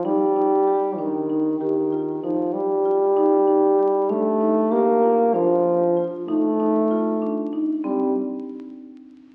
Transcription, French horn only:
\new Staff \with { instrumentName = "French horn" } { \clef bass \time 5/8 \key ees \lydian \tempo 4 = 96 g4. ees4 | ees4 f8 g4~ | g4. a4 | bes4 f4 r8 |
a2 r8 | g8 r2 | }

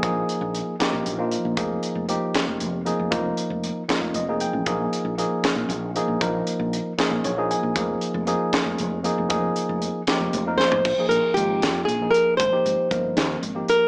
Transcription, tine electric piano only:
\new Staff \with { instrumentName = "Tine electric piano" } { \time 6/8 \key f \minor \tempo 4. = 78 << { r2. | r2. | r2 ees''8 g''8 | r2. |
r2 des''8 aes''8 | r2. | r2. | r2. |
r2. | } \\ { <f bes ees' aes'>4. <f bes ees' g'>8. <f bes ees' f'>8. | <f bes ees' aes'>4 <f bes ees' g'>4. <f bes ees' aes'>8 | <f bes ees' f'>4. <f bes ees' f'>8. <f bes ees' aes'>8. | <f bes ees' aes'>4 <f bes ees' aes'>4. <f bes ees' aes'>8 |
<f bes ees' bes'>4. <f bes ees' aes'>8. <f bes ees' aes'>8. | <f bes ees' aes'>4 <f bes ees' aes'>4. <f bes ees' aes'>8 | <f bes ees' aes'>4. <f bes ees' g'>8. <f bes ees' bes'>8. | r16 <f bes ees' aes'>8. <f bes ees' f'>4~ <f bes ees' f'>16 <f bes ees' aes'>8. |
r16 <f bes ees' g'>8. <f bes ees' bes'>4~ <f bes ees' bes'>16 <f bes ees' g'>8. | } >> }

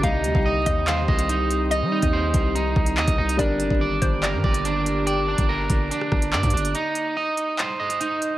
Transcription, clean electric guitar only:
\new Staff \with { instrumentName = "Clean electric guitar" } { \time 4/4 \key c \minor \tempo 4 = 143 ees'4 ees''4 c''8 ees''8 ees'4 | ees''8 ees'8 c''4 ees'4 ees''8 ees'8 | d'4 d''4 bes'8 d''8 d'4 | d''8 d'8 bes'4 d'4 d''8 d'8 |
ees'4 ees''4 c''8 ees''8 ees'4 | }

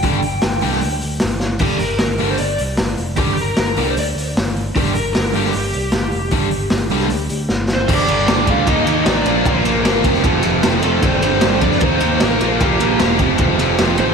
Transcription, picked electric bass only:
\new Staff \with { instrumentName = "Picked electric bass" } { \clef bass \time 4/4 \key g \minor \tempo 4 = 153 g,,4 g,,8 c,8 d,8 d,8 g,,4 | g,,8 g,,8 g,,8 g,,8 g,,8 c,8 g,,8 f,,8 | g,,4 g,,8 c,8 d,8 d,8 g,,4 | g,,8 g,,8 g,,8 g,,8 g,,8 c,8 g,,8 f,,8 |
g,,4 g,,8 c,8 d,8 d,8 g,,4 | g,,8 g,,8 g,,8 d,8 ees,8 ees,8 a,,8 bes,,8 | bes,,8 bes,,8 g,,8 f,,8 f,,8 f,,8 f,,8 f,,8 | g,,8 g,,8 g,,8 f,8 ees,8 ees,8 a,,8 bes,,8 |
bes,,8 bes,,8 e,,8 f,,8 f,,8 f,,8 f,,8 a,,8 | }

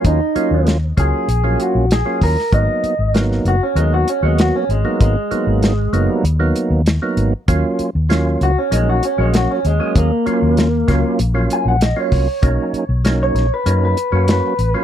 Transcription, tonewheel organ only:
\new Staff \with { instrumentName = "Tonewheel organ" } { \time 4/4 \key ees \minor \tempo 4 = 97 <ges bes des' f'>16 r16 <ges bes des' f'>8. r16 <ges bes des' f'>8 r16 <ges bes des' f'>8. r16 <ges bes des' f'>8 r16 | <ges bes ces' ees'>8. r16 <ges bes ces' ees'>8. r16 <ges bes ces' ees'>8 r16 <ges bes ces' ges'>8. r16 <ges bes ces' ees'>16~ | <ges bes ces' ees'>16 r16 <ges bes ces' ees'>8. r16 <ges bes ces' ees'>8 r16 <ges bes ces' ees'>8. r16 <ges bes ces' ees'>8 r16 | <ges bes des' f'>8. r16 <ges bes des' f'>8. r16 <ges bes des' ees'>8 r16 <ges bes des' ges'>8. r16 <ges bes des' aes'>16~ |
<ges bes des' aes'>16 r16 <ges bes des' f'>8. r16 <ges bes des' f'>8 r16 <ges bes des' f'>8. r16 <ges bes des' f'>8 r16 | <fis ais des' dis'>8. r16 <fis ais des' dis'>8. r16 <fis ais des' dis'>8 r16 <fis ais des' fis'>8. r16 <fis ais des' f'>16 | }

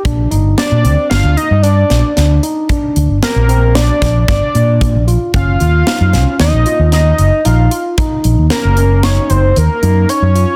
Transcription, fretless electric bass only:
\new Staff \with { instrumentName = "Fretless electric bass" } { \clef bass \time 5/4 \key bes \mixolydian \tempo 4 = 114 bes,,8 g,,8 r16 bes,16 d,16 r16 g,,16 d,16 r16 g,8. bes,,16 r16 d,8 r8 | r8 d,16 g,,16 r16 bes,,4~ bes,,16 bes,,8 g,,16 r16 bes,8. bes,,8 r16 | ges,,8 ees,8 r16 ges,16 c,16 r16 ees,16 bes,,16 r16 ees,8. ges,,16 r16 bes,,8 r8 | r8 bes,,16 ees,16 r16 ges,,4~ ges,,16 ges,,8 ees,16 r16 ges,8 r16 ges,8 r16 | }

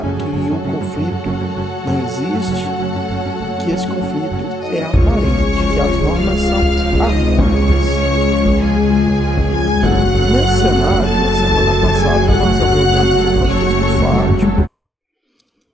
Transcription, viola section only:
\new Staff \with { instrumentName = "Viola section" } { \time 4/4 \key cis \minor \tempo 4 = 98 << { fis'1~ | fis'2.~ fis'8. r16 | eis'16 gis'16 eis'16 gis'16 eis'16 gis'16 eis'16 gis'16 eis'16 gis'16 eis'16 gis'16 eis'16 gis'16 eis'16 gis'16 | eis'16 gis'16 eis'16 gis'16 eis'16 gis'16 eis'16 gis'16 eis'16 gis'16 eis'16 gis'16 eis'16 gis'16 eis'16 gis'16 |
a'16 fis'16 a'16 fis'16 a'16 fis'16 a'16 fis'16 a'16 fis'16 a'16 fis'16 a'16 fis'16 a'16 fis'16 | a'16 fis'16 a'16 fis'16 a'16 fis'16 a'16 fis'16 a'16 fis'16 a'16 fis'16 a'16 fis'16 a'16 fis'16 | } \\ { cis'16 cis'16 cis'16 cis'16 cis'16 cis'16 cis'16 cis'16 cis'16 cis'16 cis'16 r16 cis'16 r8 cis'16 | cis'16 cis'16 cis'16 cis'16 cis'16 cis'16 cis'16 cis'16 cis'16 cis'16 cis'16 r16 cis'16 r8 cis'16 | eis16 gis16 eis16 gis16 eis16 gis16 eis16 gis16 eis16 gis16 eis16 gis16 eis16 gis16 eis16 gis16 | eis16 gis16 eis16 gis16 eis16 gis16 eis16 gis16 eis16 gis16 eis16 gis16 eis16 gis16 eis16 gis16 |
fis16 a16 fis16 a16 fis16 a16 fis16 a16 fis16 a16 fis16 a16 fis16 a16 fis16 a16 | fis16 a16 fis16 a16 fis16 a16 fis16 a16 fis16 a16 fis16 a16 fis16 a16 fis16 a16 | } >> }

